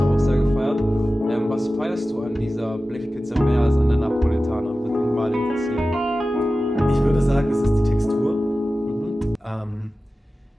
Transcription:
Already playing: upright bass F#1, tine electric piano A3 C#4 E4 G#4
0.62 tine electric piano A3 C#4
0.66 tine electric piano E4 A4
0.78 upright bass G#1
1.21 tine electric piano A3 C#4 E4
1.26 tine electric piano A4
2.35 upright bass A1
3.35 upright bass C#2, tine electric piano B3 D#4 F4
3.41 tine electric piano G#4
4.05 tine electric piano B3 D#4
4.09 tine electric piano F4 B4
4.22 upright bass D#2
4.89 tine electric piano B3 D#4 F4
4.95 tine electric piano G#4
5.34 clean electric guitar B3
5.50 clean electric guitar C#4
5.78 upright bass F2, clean electric guitar D#4
5.93 clean electric guitar F4
6.20 clean electric guitar G#4
6.34 tine electric piano B3 D#4 F4
6.39 tine electric piano G#4
6.75 upright bass F#1, tine electric piano A3 C#4 E4
6.81 tine electric piano G#4
7.47 tine electric piano A3 C#4 E4
7.52 tine electric piano G#4
7.64 upright bass G#1
8.04 tine electric piano A3 C#4 E4
8.09 tine electric piano G#4
9.21 upright bass A1

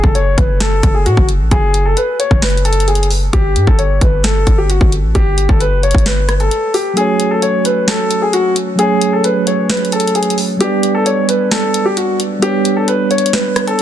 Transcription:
0.03 808-style bass F#1, grand piano A4, kick
0.15 grand piano C#5, closed hi-hat
0.37 808-style bass F#1, grand piano B4, kick, closed hi-hat
0.60 grand piano A4, snare, closed hi-hat
0.83 808-style bass F#1, kick, closed hi-hat
0.94 grand piano G#4
1.06 808-style bass A2, grand piano F#4, closed hi-hat
1.17 808-style bass F#1, kick
1.29 closed hi-hat
1.40 808-style bass A1
1.51 808-style bass F#1, grand piano G#4, kick, closed hi-hat
1.74 closed hi-hat
1.85 grand piano A4
1.97 grand piano B4, closed hi-hat
2.19 grand piano C#5, closed hi-hat
2.31 808-style bass F#1, kick
2.42 grand piano B4, snare, closed hi-hat
2.50 closed hi-hat
2.57 closed hi-hat
2.65 grand piano A4, closed hi-hat
2.73 closed hi-hat
2.80 closed hi-hat
2.88 grand piano G#4, closed hi-hat
2.95 closed hi-hat
3.03 closed hi-hat
3.11 open hi-hat
3.33 808-style bass G1, grand piano G4, kick, closed hi-hat
3.56 808-style bass G2, closed hi-hat
3.67 808-style bass G1, grand piano A4, kick
3.79 grand piano C#5, closed hi-hat
4.01 808-style bass G1, grand piano B4, kick, closed hi-hat
4.24 grand piano A4, snare, closed hi-hat
4.47 808-style bass G1, kick, closed hi-hat
4.58 grand piano G4
4.70 grand piano F#4, closed hi-hat
4.81 808-style bass G1, kick
4.92 closed hi-hat
5.04 808-style bass A1
5.15 808-style bass G1, grand piano G4, kick, closed hi-hat
5.38 closed hi-hat
5.49 808-style bass G1, grand piano A4, kick
5.60 grand piano B4, closed hi-hat
5.72 808-style bass F#1
5.83 grand piano C#5, closed hi-hat
5.91 808-style bass G1, kick, closed hi-hat
5.98 closed hi-hat
6.06 grand piano B4, snare, closed hi-hat
6.29 cross-stick, closed hi-hat
6.40 grand piano A4, closed hi-hat
6.51 closed hi-hat
6.74 grand piano G4, open hi-hat
6.93 tine electric piano F#3 A3 C#4, grand piano G#4, closed hi-hat
6.99 tine electric piano F#4 C#5
7.20 closed hi-hat
7.31 grand piano A4
7.42 grand piano C#5, closed hi-hat
7.65 grand piano B4, closed hi-hat
7.88 grand piano A4, snare, closed hi-hat
8.11 closed hi-hat
8.22 grand piano G#4
8.33 grand piano F#4, closed hi-hat
8.56 closed hi-hat
8.76 tine electric piano F#3 A3 C#4, grand piano G#4, closed hi-hat
8.81 tine electric piano G#4 C#5
9.01 closed hi-hat
9.13 grand piano A4
9.24 grand piano B4, closed hi-hat
9.47 grand piano C#5, closed hi-hat
9.70 grand piano B4, snare, closed hi-hat
9.77 closed hi-hat
9.85 closed hi-hat
9.92 grand piano A4, closed hi-hat
10.00 closed hi-hat
10.07 closed hi-hat
10.15 grand piano G#4, closed hi-hat
10.23 closed hi-hat
10.30 closed hi-hat
10.38 open hi-hat
10.57 tine electric piano G3 B3 D4, grand piano G4, closed hi-hat
10.62 tine electric piano B4 D5
10.83 closed hi-hat
10.95 grand piano A4
11.06 grand piano C#5, closed hi-hat
11.29 grand piano B4, closed hi-hat
11.51 grand piano A4, snare, closed hi-hat
11.74 closed hi-hat
11.85 grand piano G4
11.97 grand piano F#4, closed hi-hat
12.20 closed hi-hat
12.39 tine electric piano G3 B3 D4, grand piano G4, closed hi-hat
12.44 tine electric piano B4 C#5
12.65 closed hi-hat
12.76 grand piano A4
12.88 grand piano B4, closed hi-hat
13.11 grand piano C#5, closed hi-hat
13.18 closed hi-hat
13.26 closed hi-hat
13.33 grand piano B4, snare, closed hi-hat
13.56 cross-stick, closed hi-hat
13.67 grand piano A4, closed hi-hat

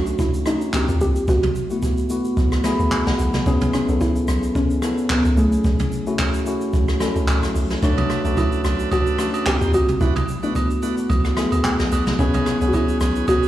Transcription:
Already playing: log drum bass B1, tine electric piano A3 C#4 D4 F#4, synth pluck F#4
0.06 shaker
0.19 synth pluck E4, kick, shaker
0.34 shaker
0.46 tine electric piano A3 C#4 D4 F#4, synth pluck D#4, cross-stick, shaker
0.61 shaker
0.73 tine electric piano A#3 C4 F4 G4, kick, clap, shaker
0.88 log drum bass D#2, shaker
1.01 log drum bass C2, synth pluck G4, shaker
1.16 shaker
1.28 log drum bass B1, synth pluck F#4, kick, shaker
1.43 mid tom, shaker
1.55 shaker
1.70 tine electric piano A3 B3 E4 F#4, shaker
1.82 kick, shaker
1.97 shaker
2.10 tine electric piano A3 B3 E4 F#4, shaker
2.25 shaker
2.37 log drum bass B1, kick, shaker
2.52 cross-stick, shaker
2.64 tine electric piano A3 B3 E4 G#4 B5, cross-stick, snare, shaker
2.79 log drum bass D2, shaker
2.92 tine electric piano G#5, kick, clap, shaker
3.07 log drum bass B1, tine electric piano F#5, snare, shaker
3.19 log drum bass B1, shaker
3.34 snare, mid tom, shaker
3.46 log drum bass B1, tine electric piano B3 C#4 E4 G#4, synth pluck C#4, kick, shaker
3.61 mid tom, shaker
3.74 synth pluck C#4, cross-stick, shaker
3.89 log drum bass B1, tine electric piano B3 C#4 E4 A4, shaker
4.01 synth pluck E4, kick, shaker
4.16 shaker
4.28 log drum bass B1, cross-stick, shaker
4.43 shaker
4.55 synth pluck C#4, kick, shaker
4.70 shaker
4.82 tine electric piano B3 C#4 E4 A4, cross-stick, shaker
4.98 shaker
5.10 synth pluck B3, kick, clap, shaker
5.25 log drum bass C#2, shaker
5.37 log drum bass B1, tine electric piano A3 C#4 E4 G#4, synth pluck A3, shaker
5.52 shaker
5.64 log drum bass B1, kick, shaker
5.79 mid tom, shaker
5.92 shaker
6.07 tine electric piano A3 C#4 E4 F#4, shaker
6.19 kick, clap, shaker
6.34 shaker
6.46 tine electric piano A3 C#4 E4 F#4, shaker
6.61 shaker
6.73 log drum bass B1, kick, shaker
6.88 cross-stick, shaker
7.00 tine electric piano A3 C#4 E4 A4, cross-stick, snare, shaker
7.16 log drum bass C#2, shaker
7.28 kick, clap, shaker
7.43 log drum bass B1, cross-stick, shaker
7.55 log drum bass B1, open hi-hat, shaker
7.70 snare, shaker
7.82 log drum bass B1, tine electric piano A3 D4 F#4 C#5, tonewheel organ D4 A4 B4, synth pluck D4, kick, hi-hat pedal, shaker
7.98 mid tom, high agogo, shaker
8.10 cross-stick, shaker
8.25 log drum bass B1, tine electric piano A3 C#4 D4 F#4, tonewheel organ D4 A4 B4, shaker
8.37 synth pluck E4, kick, high agogo, shaker
8.52 shaker
8.64 log drum bass B1, tonewheel organ D4 A4 B4, cross-stick, shaker
8.79 shaker
8.91 tonewheel organ D4 A4 B4, synth pluck F#4, kick, high agogo, shaker
9.07 shaker
9.19 tine electric piano A3 C#4 D4 F#4, cross-stick, shaker
9.34 tonewheel organ D4 A4 B4, high agogo, shaker
9.46 tine electric piano A#3 C4 F4 G4, synth pluck G4, kick, clap, low woodblock, shaker
9.61 log drum bass D#2, tonewheel organ D#4 G4 C5, shaker
9.74 log drum bass C2, synth pluck F#4, high agogo, shaker
9.89 mid tom, shaker
10.00 log drum bass B1, tonewheel organ D4 F#4 B4, synth pluck E4, kick, shaker
10.16 mid tom, high agogo, shaker
10.28 shaker
10.43 tine electric piano A3 B3 E4 F#4, tonewheel organ D4 F#4 B4, synth pluck D4, shaker
10.55 kick, high agogo, shaker
10.70 shaker
10.82 tine electric piano A3 B3 E4 F#4, tonewheel organ D4 F#4 B4, shaker
10.97 shaker
11.10 log drum bass B1, kick, high agogo, shaker
11.25 cross-stick, shaker
11.37 tine electric piano A3 B3 E4 G#4, cross-stick, snare, shaker
11.52 log drum bass D2, high agogo, shaker
11.64 kick, clap, low woodblock, shaker
11.79 log drum bass B1, snare, shaker
11.91 log drum bass B1, tonewheel organ D4 F#4 B4, high agogo, shaker
12.07 snare, mid tom, shaker
12.19 log drum bass B1, tine electric piano B3 C#4 E4 G#4, tonewheel organ C#4 G#4 B4, synth pluck C#4, kick, shaker
12.34 mid tom, high agogo, shaker
12.46 cross-stick, shaker
12.61 log drum bass B1, tine electric piano B3 C#4 E4 G#4, tonewheel organ C#4 G#4 B4, shaker
12.68 synth pluck F#4
12.73 synth pluck E4, kick, high agogo, shaker
12.88 shaker
13.00 log drum bass B1, tonewheel organ C#4 G#4 B4, cross-stick, shaker
13.16 shaker
13.28 tonewheel organ C#4 G#4 B4, synth pluck F#4, kick, high agogo, shaker
13.43 shaker

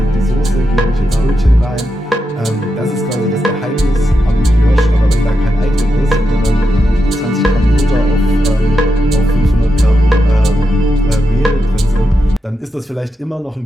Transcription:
Already playing: sub bass D1, ambient pad D3 G3 C4 F4 A4
0.45 cabasa
0.78 cross-stick
1.11 sub bass D1, cabasa
1.45 sub bass A1, kick
1.78 cabasa
2.12 ambient pad D4, cross-stick
2.45 cabasa
3.12 cabasa
3.45 cross-stick
3.78 sub bass D1, cabasa
4.12 kick
4.45 sub bass A1, cabasa
4.78 cross-stick
5.11 sub bass D1, cabasa
5.78 cabasa
6.11 cross-stick
6.45 sub bass D1, cabasa
6.78 kick
7.12 cabasa
7.45 sub bass F1, cross-stick
7.62 sub bass A1
7.78 sub bass D1, cabasa
8.45 cabasa
8.78 cross-stick
9.12 sub bass D1, cabasa
9.45 kick
9.78 sub bass A1, cabasa
10.12 cross-stick
10.45 sub bass D1, cabasa
11.12 cabasa
11.45 cross-stick
11.78 sub bass D1, cabasa
12.12 kick

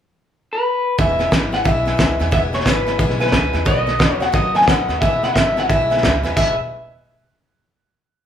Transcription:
0.53 clean electric guitar B4
0.98 upright bass E1, steel-string acoustic guitar E2 B2 E3 G#3 B3 E4, honky-tonk piano B4 E5 G#5, clean electric guitar E5, kick, snare
1.19 steel-string acoustic guitar E3 G#3 B3 E4, honky-tonk piano B4 E5 G#5, snare
1.31 upright bass G#1, steel-string acoustic guitar E3 G#3 B3 E4, honky-tonk piano B4 E5 G#5, kick, snare, hi-hat pedal
1.52 steel-string acoustic guitar E3 G#3 B3 E4, honky-tonk piano B4 E5 G#5, clean electric guitar F#5, snare
1.64 upright bass B1, steel-string acoustic guitar E2 B2 E3 G#3 B3 E4, honky-tonk piano B4 E5 G#5, clean electric guitar E5, kick, snare
1.85 steel-string acoustic guitar E3 G#3 B3 E4, honky-tonk piano B4 E5 G#5, snare
1.97 upright bass C#2, steel-string acoustic guitar E3 G#3 B3 E4, honky-tonk piano B4 E5 G#5, kick, snare, hi-hat pedal
2.19 upright bass E2, steel-string acoustic guitar E3 G#3 B3 E4, honky-tonk piano B4 E5 G#5, snare
2.31 upright bass E1, steel-string acoustic guitar E2 B2 E3 G#3 B3 E4, honky-tonk piano B4 E5 F#5, clean electric guitar E5, kick, snare
2.53 steel-string acoustic guitar E3 G#3 B3 E4, honky-tonk piano B4 E5 G#5, clean electric guitar C#5, snare
2.60 snare
2.65 upright bass G#1, steel-string acoustic guitar E3 G#3 B3 E4, honky-tonk piano B4 E5 G#5, clean electric guitar B4, kick, snare, hi-hat pedal
2.86 steel-string acoustic guitar E3 G#3 B3 E4, honky-tonk piano B4 E5 G#5, snare
2.98 upright bass B1, steel-string acoustic guitar E2 B2 E3 G#3 B3 E4, honky-tonk piano B4 E5 F#5, kick, snare
3.10 snare
3.20 steel-string acoustic guitar E3 G#3 B3 E4, honky-tonk piano B4 E5 G#5, clean electric guitar B4, snare
3.27 snare
3.32 upright bass C#2, steel-string acoustic guitar E3 G#3 B3 E4, honky-tonk piano B4 E5 G#5, kick, snare, hi-hat pedal
3.53 upright bass E2, steel-string acoustic guitar E3 G#3 B3 E4, honky-tonk piano B4 E5 G#5, snare
3.65 upright bass B1, steel-string acoustic guitar B2 D#3 A3 B3 F#4, honky-tonk piano B4 D#5 F#5, clean electric guitar D#5, kick, snare
3.86 steel-string acoustic guitar A3 B3 F#4, honky-tonk piano B4 D#5 F#5, snare
3.99 upright bass D#2, steel-string acoustic guitar D#3 A3 B3 F#4, honky-tonk piano B4 D#5 F#5, kick, snare, hi-hat pedal
4.20 steel-string acoustic guitar A3 B3 F#4, honky-tonk piano B4 D#5 F#5, clean electric guitar F#5, snare
4.32 upright bass F#2, steel-string acoustic guitar B2 D#3 A3 B3 F#4, honky-tonk piano B4 D#5 F#5, clean electric guitar D#5, kick, snare
4.55 steel-string acoustic guitar A3 B3 F#4, honky-tonk piano B4 D#5 A5, clean electric guitar G#5, snare
4.61 snare
4.67 upright bass G#2, steel-string acoustic guitar D#3 A3 B3 F#4, honky-tonk piano B4 D#5 F#5, clean electric guitar F#5, kick, snare, hi-hat pedal
4.88 upright bass D#2, steel-string acoustic guitar A3 B3 F#4, honky-tonk piano B4 D#5 F#5, snare
5.01 upright bass E1, steel-string acoustic guitar E2 B2 E3 G#3 B3 E4, honky-tonk piano B4 E5 G#5, clean electric guitar E5, kick, snare
5.23 steel-string acoustic guitar E3 G#3 B3 E4, honky-tonk piano B4 E5 B5, clean electric guitar F#5, snare
5.34 upright bass G#1, steel-string acoustic guitar E3 G#3 B3 E4, honky-tonk piano B4 E5 F#5, clean electric guitar E5, kick, snare, hi-hat pedal
5.56 steel-string acoustic guitar E3 G#3 B3 E4, honky-tonk piano B4 E5 G#5, clean electric guitar F#5, snare
5.69 upright bass B1, steel-string acoustic guitar E2 B2 E3 G#3 B3 E4, honky-tonk piano B4 E5 G#5, clean electric guitar E5, kick, snare
5.90 steel-string acoustic guitar E3 G#3 B3 E4, honky-tonk piano B4 E5 G#5, snare
5.97 snare
6.02 upright bass C#2, steel-string acoustic guitar E3 G#3 B3 E4, honky-tonk piano B4 E5 G#5, kick, snare, hi-hat pedal
6.23 upright bass E2, steel-string acoustic guitar E3 G#3 B3 E4, honky-tonk piano B4 E5 G#5, snare
6.36 upright bass E1, steel-string acoustic guitar E2 B2 E3 G#3 B3 E4, honky-tonk piano B4 E5 G#5, clean electric guitar E5, kick, crash

